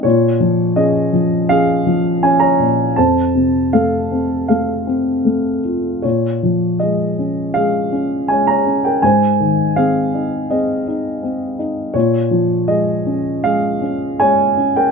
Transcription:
<<
  \new Staff \with { instrumentName = "Grand piano" } { \time 4/4 \key bes \minor \tempo 4 = 80 <f' des''>4 <aes' ees''>4 <aes' f''>4 <des'' aes''>16 <des'' bes''>8. | <c'' a''>4 <a' f''>4 <a' f''>4. r8 | <f' des''>4 <aes' ees''>4 <aes' f''>4 <des'' aes''>16 <des'' bes''>8 <bes' g''>16 | <c'' aes''>4 <aes' f''>4 <aes' ees''>4. r8 |
<f' des''>4 <aes' ees''>4 <aes' f''>4 <des'' aes''>8. <bes' g''>16 | }
  \new Staff \with { instrumentName = "Grand piano" } { \time 4/4 \key bes \minor bes,8 f8 des'8 f8 des'8 f8 des'8 bes,8 | f,8 c8 a8 c'8 a8 c'8 a8 f'8 | bes,8 f8 aes8 des'8 aes8 des'8 aes8 des'8 | aes,8 ees8 c'8 ees'8 c'8 ees'8 c'8 ees'8 |
bes,8 f8 aes8 des'8 aes8 des'8 aes8 des'8 | }
>>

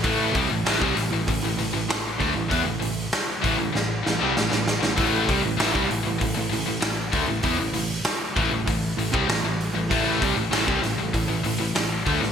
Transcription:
<<
  \new Staff \with { instrumentName = "Distorted electric guitar" } { \clef bass \time 4/4 \key a \minor \tempo 4 = 97 <a, e a>8 <c g>16 <a, e>16 <a, e>16 <c g>16 <a, e>16 <a, e>16 <a, e>16 <a, e>16 <a, e>16 <a, e>16 <a, e>8 <d a>16 <a, e>16 | <e b>16 <a, e>16 <a, e>8 r8 <a, e>16 <a, e>16 <a, e>8 <a, e>16 <c g>16 <a, e>16 <a, e>8 <a, e>16 | <a, e a>8 <c g>16 <a, e>16 <a, e>16 <c g>16 <a, e>16 <a, e>16 <a, e>16 <a, e>16 <a, e>16 <a, e>16 <a, e>8 <d a>16 <a, e>16 | <e b>16 <a, e>16 <a, e>8 r8 <a, e>16 <a, e>16 <a, e>8 <a, e>16 <c g>16 <a, e>16 <a, e>8 <a, e>16 |
<a, e a>8 <c g>16 <a, e>16 <a, e>16 <c g>16 <a, e>16 <a, e>16 <a, e>16 <a, e>16 <a, e>16 <a, e>16 <a, e>8 <d a>16 <a, e>16 | }
  \new Staff \with { instrumentName = "Overdriven electric guitar" } { \clef bass \time 4/4 \key a \minor <a, e a>8 <c g>16 <a, e>16 <a, e>16 <c g>16 <a, e>16 <a, e>16 <a, e>16 <a, e>16 <a, e>16 <a, e>16 <a, e>8 <d a>16 <a, e>16 | <e b>16 <a, e>16 <a, e>8 r8 <a, e>16 <a, e>16 <a, e>8 <a, e>16 <c g>16 <a, e>16 <a, e>8 <a, e>16 | <a, e a>8 <c g>16 <a, e>16 <a, e>16 <c g>16 <a, e>16 <a, e>16 <a, e>16 <a, e>16 <a, e>16 <a, e>16 <a, e>8 <d a>16 <a, e>16 | <e b>16 <a, e>16 <a, e>8 r8 <a, e>16 <a, e>16 <a, e>8 <a, e>16 <c g>16 <a, e>16 <a, e>8 <a, e>16 |
<a, e a>8 <c g>16 <a, e>16 <a, e>16 <c g>16 <a, e>16 <a, e>16 <a, e>16 <a, e>16 <a, e>16 <a, e>16 <a, e>8 <d a>16 <a, e>16 | }
  \new Staff \with { instrumentName = "Overdriven electric guitar" } { \clef bass \time 4/4 \key a \minor <a, e a>8 <c g>16 <a, e>16 <a, e>16 <c g>16 <a, e>16 <a, e>16 <a, e>16 <a, e>16 <a, e>16 <a, e>16 <a, e>8 <d a>16 <a, e>16 | <e b>16 <a, e>16 <a, e>8 r8 <a, e>16 <a, e>16 <a, e>8 <a, e>16 <c g>16 <a, e>16 <a, e>8 <a, e>16 | <a, e a>8 <c g>16 <a, e>16 <a, e>16 <c g>16 <a, e>16 <a, e>16 <a, e>16 <a, e>16 <a, e>16 <a, e>16 <a, e>8 <d a>16 <a, e>16 | <e b>16 <a, e>16 <a, e>8 r8 <a, e>16 <a, e>16 <a, e>8 <a, e>16 <c g>16 <a, e>16 <a, e>8 <a, e>16 |
<a, e a>8 <c g>16 <a, e>16 <a, e>16 <c g>16 <a, e>16 <a, e>16 <a, e>16 <a, e>16 <a, e>16 <a, e>16 <a, e>8 <d a>16 <a, e>16 | }
  \new Staff \with { instrumentName = "Picked electric bass" } { \clef bass \time 4/4 \key a \minor a,,8 c,16 a,,16 a,,16 c,16 a,,16 a,,16 a,,16 a,,16 a,,16 a,,16 a,,8 d,16 a,,16 | e,16 a,,16 a,,8 r8 a,,16 r16 a,,8 a,,16 c,16 a,,16 a,,8 a,,16 | a,,8 c,16 a,,16 a,,16 c,16 a,,16 a,,16 a,,16 a,,16 a,,16 a,,16 a,,8 d,16 a,,16 | e,16 a,,16 a,,8 r8 a,,16 a,,16 a,,8 a,,16 c,16 a,,16 a,,8 a,,16 |
a,,8 c,16 a,,16 a,,16 c,16 a,,16 a,,16 a,,16 a,,16 a,,16 a,,16 a,,8 d,16 a,,16 | }
  \new DrumStaff \with { instrumentName = "Drums" } \drummode { \time 4/4 <hho bd>8 <hho bd>8 <hho sn>16 bd16 <hho sn>8 <hho bd>8 hho8 <hho sn>8 <hho bd>8 | <hho bd>8 hho8 <hho sn>8 <hho bd>8 sn8 sn8 sn16 sn16 sn16 sn16 | <hho bd>8 <hho bd>8 <hho sn>16 bd16 hho8 <hho bd>8 hho8 <hho sn>8 <hho bd>8 | <hho bd>8 hho8 <hho sn>8 <hho bd>8 <hho bd>8 hho16 bd16 <hho sn>8 hho8 |
<hho bd>8 <hho bd>8 <hho sn>16 bd16 <hho sn>8 <hho bd>8 hho8 <hho sn>8 <hho bd>16 sn16 | }
>>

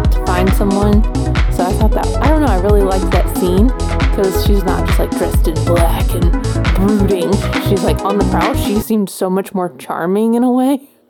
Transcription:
<<
  \new Staff \with { instrumentName = "Synth arpeggio sound" } { \time 4/4 \key b \mixolydian \tempo 4 = 136 dis'16 b'16 a'16 dis''16 dis'16 dis'16 b16 a'16 gis'16 b'16 a'16 dis'16 dis'16 dis'16 b16 gis'16 | e'16 b'16 a'16 e''16 e'16 e'16 b16 a'16 gis'16 b'16 a'16 e'16 e'16 e'16 b16 gis'16 | e'16 b'16 gis'16 e''16 e'16 e'16 b16 gis'16 gis'16 b'16 gis'16 e'16 e'16 e'16 b16 gis'16 | e'16 b'16 a'16 e''16 e'16 e'16 b16 a'16 gis'16 b'16 a'16 e'16 e'16 e'16 b16 gis'16 |
dis'16 b'16 a'16 dis''16 dis'16 dis'16 b16 a'16 gis'16 b'16 a'16 dis'16 dis'16 dis'16 b16 gis'16 | }
  \new Staff \with { instrumentName = "Supersaw synth" } { \time 4/4 \key b \mixolydian << { <b fis'>1 | <fis cis' a'>1 | <e e' b'>1 | <a cis'>1 |
<fis dis'>1 | } \\ { dis'1 | gis'1~ | gis'1 | b1~ |
b1 | } >> }
  \new Staff \with { instrumentName = "Analog synth bass" } { \clef bass \time 4/4 \key b \mixolydian r8 b,,16 b,,16 r16 b,,16 r16 b,,16 r8 b,,16 b,,16 r16 b,,16 r16 b,,16 | r8 fis,,16 fis,,16 r16 fis,,16 r16 fis,,16 r8 fis,,16 fis,,16 r16 fis,,16 r16 fis,,16 | r8 e,,16 e,,16 r16 e,,16 r16 e,,16 r8 e,,16 e,,16 r16 e,,16 r16 e,,16 | r8 a,,16 a,,16 r16 a,,16 r16 a,,16 r8 a,,16 a,,16 r16 a,,16 r16 a,,16 |
r8 b,,16 b,,16 r16 b,,16 r16 b,,16 r8 b,,16 b,,16 r16 fis,,16 r16 a,,16 | }
  \new DrumStaff \with { instrumentName = "Drums" } \drummode { \time 4/4 <hh bd>16 hh16 hho16 <hc hh>16 <hc cgho hh bd>16 hh16 hho16 hh16 <hh bd>16 hh16 <cgho hho>16 hh16 <hc hh bd>8 <cgho hho>16 hho16 | bd16 hh16 hho16 hh16 <hc hh bd>16 hh16 <hho bd>16 hh16 <hh bd>16 <cgho hh>16 hho16 hh16 <hc hh bd>8 <cgho hho>16 hh16 | <hh bd>16 hh16 hho16 <hc hh>16 <hc cgho hh bd>16 hh16 hho16 hh16 <hh bd>16 hh16 <cgho hho>16 hh16 <hc hh bd>8 <cgho hho>16 hho16 | <hh bd>16 hh16 hho16 hh16 <hc hh bd>16 hh16 <hho bd>16 hh16 <hh bd>16 <cgho hh>16 hho16 hh16 <hc hh bd>8 <cgho hho>16 hh16 |
hh16 hh16 hho16 hc16 <hc cgho hh>16 hh16 hho16 hh16 hh16 hh16 <cgho hho>16 hh16 <hc hh>16 hh16 <cgho hho>16 hho16 | }
>>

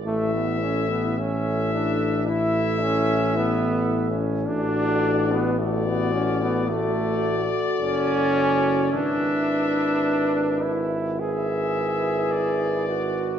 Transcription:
<<
  \new Staff \with { instrumentName = "Cornet" } { \time 4/4 \key a \major \tempo 4 = 54 e''4 e''4 e''4.~ e''16 r16 | d''4 d''4 d''2 | e''4.~ e''16 r16 e''4 d''4 | }
  \new Staff \with { instrumentName = "French horn section" } { \time 4/4 \key a \major a'4 a'4 a'2 | a'4 a'4 a'2 | b'2 b'2 | }
  \new Staff \with { instrumentName = "Euphonium" } { \time 4/4 \key a \major e'4 e'4 e'4.~ e'16 r16 | fis'4 fis'4 fis'2 | e'4.~ e'16 r16 e'2 | }
  \new Staff \with { instrumentName = "Trombone" } { \time 4/4 \key a \major a16 b16 cis'16 b16 cis'8 d'8 e'8 cis'8 \tuplet 3/2 { b4 cis'8 } | d'8. b16 a16 b16 cis'16 b16 a8. r16 cis'4 | d'4. e'8 gis'4. fis'8 | }
  \new Staff \with { instrumentName = "Tuba" } { \clef bass \time 4/4 \key a \major a,,1 | a,,2~ a,,8. r16 fis,,4 | gis,,1 | }
>>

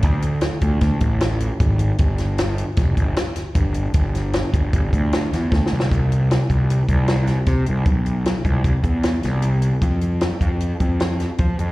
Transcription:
<<
  \new Staff \with { instrumentName = "Picked electric bass" } { \clef bass \time 5/4 \key g \mixolydian \tempo 4 = 153 d,4. d,8 d,8 a,,4. aes,,4 | g,,2 f,,8 g,,8 r4 g,,4 | g,,4. g,,8 g,,8 d,4 e,8 d,8 c,8 | c,4. c,4 c,4. c8 c,8 |
b,,4. c,8 c,16 r16 e,4 c,4. | f,4. f,4 f,4. f8 f,8 | }
  \new DrumStaff \with { instrumentName = "Drums" } \drummode { \time 5/4 <hh bd>8 hh8 <hh sn>8 <hh bd>8 <hh bd sn>8 <hh bd>8 <hh sn>8 hh8 <hh bd>8 hh8 | <hh bd>8 <hh sn>8 <hh sn>8 hh8 <hh bd sn>8 <hh bd>8 <hh sn>8 <hh sn>8 <hh bd>8 hh8 | <hh bd>8 <hh sn>8 <hh sn>8 <hh bd>8 <hh bd>8 <hh bd>8 <hh sn>8 <hh sn>8 \tuplet 3/2 { <bd sn>8 sn8 sn8 } | <hh bd>8 hh8 <hh sn>8 <hh bd>8 hh8 <hh bd>8 <hh sn>8 <hh sn>8 <hh bd sn>8 hh8 |
<hh bd>8 hh8 <hh sn>8 <hh bd>8 <hh bd>8 <hh bd>8 <hh sn>8 <hh sn>8 hh8 hh8 | <hh bd>8 hh8 <hh sn>8 <hh bd>8 hh8 <hh bd>8 <hh sn>8 <hh sn>8 <hh bd>8 hh8 | }
>>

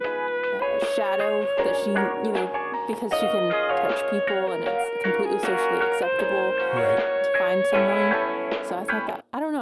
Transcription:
<<
  \new Staff \with { instrumentName = "Alto saxophone" } { \time 4/4 \key dis \minor \tempo 4 = 78 b'8. cis''2~ cis''8. r8 | dis''8. cis''4 ais'4 gis'16 ais'8. bis'16~ | bis'8. cis''2~ cis''8. r8 | }
  \new Staff \with { instrumentName = "Clean electric guitar" } { \time 4/4 \key dis \minor <ees' aes' ces''>16 r8 <ees' aes' ces''>16 r8 <ees' aes' cis''>16 r16 <d' gis' cis''>16 r16 <d' gis' cis''>16 r8 <d' gis' cis''>16 r8 | <fis' cis'' eis''>16 r8 <fis' cis'' eis''>16 r8 <fis' cis'' eis''>16 r16 <fis' cis'' eis''>16 r16 <fis' cis'' eis''>16 r8. <fis' cis'' eis''>16 r16 | <e' gis' cis''>16 r8 <e' gis' cis''>16 r8 <e' gis' dis''>16 r16 <cis' g' b'>16 r16 <cis' g' b'>16 r8. <cis' g' b'>16 r16 | }
  \new Staff \with { instrumentName = "Reed electric piano" } { \time 4/4 \key dis \minor << { r2 r8 fis''8 gis''8 ais''8 | r1 | r1 | } \\ { <g aes ces' ees' f' ces''>2 <gis cis' d' fis' ais'>8 <gis cis' d' fis' ais'>4. | <fis cis' dis' eis' a' ais'>2 r8 <fis cis' dis' eis' ais'>4. | <gis ais bis cis' e' ais'>2 <g b cis' e' a'>8 <g b cis' e' a'>4. | } >> }
  \new Staff \with { instrumentName = "Horn section" } { \time 4/4 \key dis \minor r1 | r8 <cis' eis' gis'>4 r4. <ais cis' fis'>8. r16 | r8 <ais cis' fis'>4 r8 <b cis' e'>4. r8 | }
  \new Staff \with { instrumentName = "Fingered electric bass" } { \clef bass \time 4/4 \key dis \minor f,,4 r8 aes,,8 ais,,16 r16 fis,,8 r16 ais,,16 r16 cis,16 | dis,8 r16 fis,16 r8 eis,8 r2 | ais,,8. r8. gis,,8 a,,16 r16 b,,8 r16 g,,16 r16 e,,16 | }
  \new DrumStaff \with { instrumentName = "Drums" } \drummode { \time 4/4 <hh bd>8 hh8 <hh sn>8 <hh bd>16 sn16 hh8 <hh bd>8 <hh sn>8 hho16 bd16 | <hh bd>8 hh8 <hh sn>8 <hh bd>8 <hh bd>8 hh8 <hh sn>8 hh8 | <hh bd>8 hh8 <hh sn>8 <hho bd>8 hh8 <hh bd>8 <hh sn>8 hho16 bd16 | }
>>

